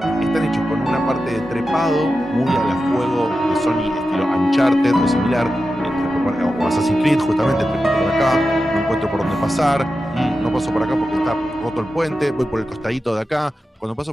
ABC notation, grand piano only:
X:1
M:3/4
L:1/8
Q:1/4=72
K:F#dor
V:1 name="Grand piano"
f2 a2 g2 | ^a6 | b4 a z | c d2 e3 |
f4- f z |]
V:2 name="Grand piano" clef=bass
[A,,,A,,]2 [F,CF]2 [F,CF]2 | [F,,,F,,]2 [F,EF]2 [F,EF]2 | [B,,,,B,,,]2 [F,DA]2 [F,DA]2 | [C,,,C,,]2 [E,CG]2 [A,,,,A,,,F,CF]2 |
[B,,,,B,,,]2 [F,DF]2 [F,DF]2 |]